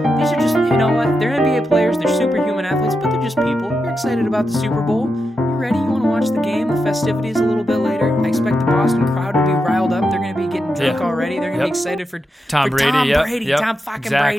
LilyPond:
<<
  \new Staff \with { instrumentName = "Grand piano" } { \time 3/4 \key g \phrygian \tempo 4 = 90 << { g''4 f''4 ees''8 d''8 | c''2 d''8 ees''16 f''16 | r2. | r2. |
\key g \minor c''4 bes'4 a'8 fis''8 | g''2~ g''8 r8 | } \\ { bes16 d'16 ees'16 f'16 g'16 ees'16 f'8 g'8 d'16 ees'16 | d'16 c'16 d'8 fis'16 g'16 a'8 bes'4 | g'2 f'8 ees'8 | d'16 c'16 d'16 ees'16 f'16 d'16 ees'8 f'8 c'16 d'16 |
ees'4 f'4 fis'4 | g'8 f'16 ees'16 d'16 c'16 bes16 c'16 d'16 ees'16 f'16 g'16 | } >> }
  \new Staff \with { instrumentName = "Grand piano" } { \clef bass \time 3/4 \key g \phrygian d8 bes,8 c8 d8 ees8 f8 | fis4 d8 c8 bes,8 c8 | bes,16 a,16 bes,16 c16 d16 a,16 bes,8 c8 g,16 a,16 | a,4 d8 c8 bes,8 a,8 |
\key g \minor c16 a,16 bes,16 c16 d16 bes,16 c8 d8 a,16 bes,16 | g,2~ g,8 r8 | }
>>